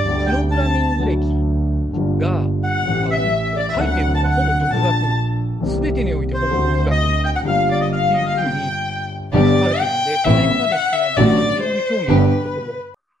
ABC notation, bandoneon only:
X:1
M:4/4
L:1/16
Q:1/4=130
K:Gm
V:1 name="Bandoneon"
d2 g2 a4 z8 | z6 ^f4 =e4 d e | ^f3 a f3 f a4 z4 | z6 c4- c e3 g ^f |
f2 d e f2 e f g6 z2 | [K:G] z16 | z16 |]